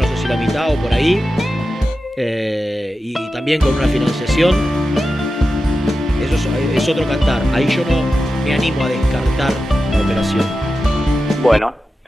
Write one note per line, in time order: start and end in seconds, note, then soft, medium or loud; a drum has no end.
0.01 0.54 A1 medium
0.01 1.58 A2 medium
0.01 1.58 E3 medium
0.01 1.58 A3 medium
0.01 1.59 C4 medium
0.01 1.58 E4 loud
0.01 0.24 A4 loud
0.01 kick loud
0.01 open hi-hat medium
0.25 0.90 G5 loud
0.25 open hi-hat medium
0.47 snare loud
0.47 open hi-hat medium
0.69 0.87 A1 medium
0.69 kick medium
0.69 open hi-hat medium
0.92 1.62 A1 medium
0.92 1.14 G5 medium
0.92 kick loud
0.92 open hi-hat medium
1.15 1.37 A4 medium
1.15 open hi-hat medium
1.37 2.26 C5 medium
1.37 snare medium
1.37 open hi-hat medium
1.59 1.82 A2 medium
1.59 1.81 E3 medium
1.59 1.81 A3 medium
1.59 1.81 C4 medium
1.59 1.80 E4 medium
1.59 open hi-hat medium
1.81 kick loud
1.81 crash loud
3.15 3.58 E4 medium
3.15 3.62 E5 medium
3.61 3.79 D2 medium
3.61 4.05 D3 loud
3.61 4.05 F3 loud
3.61 7.19 F3 medium
3.61 4.05 A3 loud
3.61 4.25 D4 medium
3.61 4.06 D4 loud
3.61 4.06 F4 loud
3.61 7.19 D5 medium
3.61 4.32 D5 loud
3.61 7.19 A5 medium
3.61 7.19 D6 medium
3.61 kick loud
3.61 crash loud
3.84 4.19 D3 medium
3.84 kick medium
3.84 open hi-hat medium
4.05 4.28 D3 medium
4.05 4.28 F3 medium
4.05 4.29 A3 medium
4.05 4.29 D4 medium
4.05 4.29 F4 medium
4.05 snare loud
4.05 open hi-hat medium
4.28 4.49 D3 medium
4.28 4.46 D3 medium
4.28 4.49 F3 medium
4.28 4.50 A3 loud
4.28 4.50 C4 medium
4.28 4.50 D4 loud
4.28 4.50 F4 loud
4.28 4.52 C5 medium
4.28 kick medium
4.28 open hi-hat medium
4.50 5.21 D2 loud
4.50 4.94 D3 loud
4.50 4.94 F3 loud
4.50 4.95 A3 medium
4.50 4.94 D4 loud
4.50 4.93 D4 medium
4.50 4.96 D5 loud
4.50 kick medium
4.50 open hi-hat loud
4.74 open hi-hat medium
4.95 5.17 D3 medium
4.95 5.18 F3 medium
4.95 5.19 A3 medium
4.95 5.18 D4 medium
4.95 5.19 F4 medium
4.95 5.18 F4 medium
4.95 5.17 F5 loud
4.95 snare loud
4.95 open hi-hat medium
5.19 5.40 D3 medium
5.19 5.39 F3 medium
5.19 5.42 A3 medium
5.19 5.41 D4 medium
5.19 5.41 F4 medium
5.19 6.51 F4 medium
5.19 6.50 F5 loud
5.19 open hi-hat medium
5.40 5.59 D2 loud
5.40 5.85 D3 medium
5.40 5.85 F3 medium
5.40 5.87 A3 medium
5.40 5.86 D4 loud
5.40 5.87 F4 loud
5.40 kick loud
5.40 open hi-hat medium
5.64 5.99 D2 medium
5.64 kick medium
5.64 open hi-hat medium
5.86 6.08 D3 medium
5.86 6.08 F3 medium
5.86 6.09 A3 medium
5.86 6.09 D4 medium
5.86 6.09 F4 medium
5.86 snare loud
5.86 open hi-hat medium
6.09 6.26 D2 medium
6.09 6.31 D3 medium
6.09 6.30 F3 medium
6.09 6.32 A3 loud
6.09 6.32 D4 loud
6.09 6.32 F4 medium
6.09 kick medium
6.09 open hi-hat medium
6.31 6.84 A1 loud
6.31 6.77 D3 loud
6.31 6.76 F3 loud
6.31 6.78 A3 loud
6.31 6.77 D4 loud
6.31 6.78 F4 loud
6.31 kick medium
6.31 open hi-hat medium
6.54 open hi-hat medium
6.77 6.98 D3 medium
6.77 6.98 F3 medium
6.77 6.99 A3 medium
6.77 6.99 D4 medium
6.77 7.19 E4 medium
6.77 6.99 F4 medium
6.77 7.21 E5 medium
6.77 snare loud
6.77 open hi-hat medium
6.99 7.17 A1 medium
6.99 7.21 D3 medium
6.99 7.21 F3 medium
6.99 7.22 A3 medium
6.99 7.21 D4 medium
6.99 7.21 F4 loud
6.99 open hi-hat medium
7.12 snare soft
7.22 7.39 C2 loud
7.22 7.67 C3 loud
7.22 7.68 E3 loud
7.22 7.68 G3 loud
7.22 7.68 C4 loud
7.22 7.86 D4 medium
7.22 7.68 E4 loud
7.22 10.80 G4 medium
7.22 7.68 G4 loud
7.22 7.68 A4 loud
7.22 7.92 D5 loud
7.22 10.80 E5 medium
7.22 9.01 A5 medium
7.22 10.81 C6 medium
7.22 kick loud
7.22 open hi-hat medium
7.44 7.79 C3 medium
7.44 kick medium
7.44 open hi-hat medium
7.67 7.89 C3 medium
7.67 7.90 E3 medium
7.67 7.90 G3 medium
7.67 7.90 C4 loud
7.67 7.91 E4 medium
7.67 7.91 G4 medium
7.67 7.91 A4 loud
7.67 snare loud
7.67 open hi-hat medium
7.89 8.12 C3 medium
7.89 8.07 C3 loud
7.89 8.12 E3 loud
7.89 8.12 G3 medium
7.89 8.12 C4 loud
7.89 8.77 C4 medium
7.89 8.13 E4 loud
7.89 8.13 G4 loud
7.89 8.14 A4 medium
7.89 8.79 C5 medium
7.89 kick medium
7.89 open hi-hat medium
8.12 8.83 C2 loud
8.12 8.57 C3 loud
8.12 8.57 E3 loud
8.12 8.57 G3 loud
8.12 8.57 C4 medium
8.12 8.58 E4 loud
8.12 8.58 G4 loud
8.12 8.58 A4 loud
8.12 kick medium
8.12 open hi-hat medium
8.25 snare soft
8.35 open hi-hat medium
8.58 8.80 C3 medium
8.58 8.80 E3 medium
8.58 8.81 G3 medium
8.58 8.81 C4 medium
8.58 8.81 E4 medium
8.58 8.81 G4 medium
8.58 8.82 A4 medium
8.58 snare loud
8.58 open hi-hat medium
8.80 9.02 C3 medium
8.80 9.02 E3 medium
8.80 9.02 G3 medium
8.80 9.67 C4 medium
8.80 9.03 C4 loud
8.80 9.03 E4 medium
8.80 9.03 G4 loud
8.80 9.04 A4 medium
8.80 9.74 C5 medium
8.80 open hi-hat medium
8.92 snare soft
9.02 9.21 C2 medium
9.02 9.47 C3 medium
9.02 9.47 E3 medium
9.02 9.48 G3 loud
9.02 9.48 C4 medium
9.02 9.48 E4 loud
9.02 9.49 G4 loud
9.02 9.50 A4 loud
9.02 10.82 G5 medium
9.02 kick loud
9.02 open hi-hat medium
9.25 9.61 C2 medium
9.25 kick medium
9.25 open hi-hat medium
9.48 9.70 C3 medium
9.48 9.70 E3 medium
9.48 9.70 G3 medium
9.48 9.71 C4 medium
9.48 9.71 E4 medium
9.48 9.72 G4 loud
9.48 9.72 A4 loud
9.48 snare loud
9.48 open hi-hat medium
9.70 9.88 C2 medium
9.70 9.92 C3 medium
9.70 9.93 E3 medium
9.70 9.93 G3 medium
9.70 9.93 C4 loud
9.70 9.92 D4 medium
9.70 9.93 E4 medium
9.70 9.94 G4 medium
9.70 9.95 A4 medium
9.70 9.92 D5 medium
9.70 kick medium
9.70 open hi-hat medium
9.93 10.46 G2 loud
9.93 10.38 C3 medium
9.93 10.38 E3 medium
9.93 10.39 G3 loud
9.93 10.39 C4 medium
9.93 10.39 E4 loud
9.93 10.15 E4 medium
9.93 10.39 G4 loud
9.93 10.41 A4 loud
9.93 10.14 E5 loud
9.93 kick loud
9.93 open hi-hat medium
10.06 snare soft
10.17 10.38 E4 medium
10.17 10.38 E5 loud
10.17 open hi-hat medium
10.39 10.60 C3 medium
10.39 10.60 E3 medium
10.39 10.60 G3 medium
10.39 10.60 C4 medium
10.39 10.81 E4 medium
10.39 10.61 E4 medium
10.39 10.61 G4 medium
10.39 10.62 A4 medium
10.39 10.85 E5 loud
10.39 snare loud
10.39 open hi-hat medium
10.61 10.79 C2 medium
10.61 10.82 C3 medium
10.61 10.82 E3 medium
10.61 10.82 G3 medium
10.61 10.83 C4 medium
10.61 10.83 E4 medium
10.61 10.83 G4 medium
10.61 10.85 A4 medium
10.61 open hi-hat medium
10.74 snare soft
10.83 11.01 D2 medium
10.83 11.29 D3 medium
10.83 11.29 F3 medium
10.83 11.59 F3 medium
10.83 11.29 A3 loud
10.83 11.29 D4 medium
10.83 11.49 D4 medium
10.83 11.30 F4 medium
10.83 11.30 A4 loud
10.83 11.59 D5 medium
10.83 11.49 D5 loud
10.83 11.59 A5 medium
10.83 11.59 D6 medium
10.83 kick loud
10.83 crash loud
11.07 11.42 D3 medium
11.07 kick medium
11.07 open hi-hat medium
11.29 11.51 D3 medium
11.29 11.50 F3 medium
11.29 11.52 A3 medium
11.29 11.52 D4 medium
11.29 11.52 F4 loud
11.29 11.53 A4 medium
11.29 snare loud
11.29 open hi-hat medium
11.51 11.59 D3 medium
11.51 11.59 D3 loud
11.51 11.59 F3 medium
11.51 11.59 A3 medium
11.51 11.59 C4 medium
11.51 11.59 D4 medium
11.51 11.59 F4 loud
11.51 11.59 A4 medium
11.51 11.59 C5 loud
11.51 kick medium
11.51 open hi-hat medium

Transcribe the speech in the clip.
no sé si la mitad o por ahí, eh, y también con una financiación, eso es, es otro cantar. Ahí yo no me animo a descartar la operación. Bueno.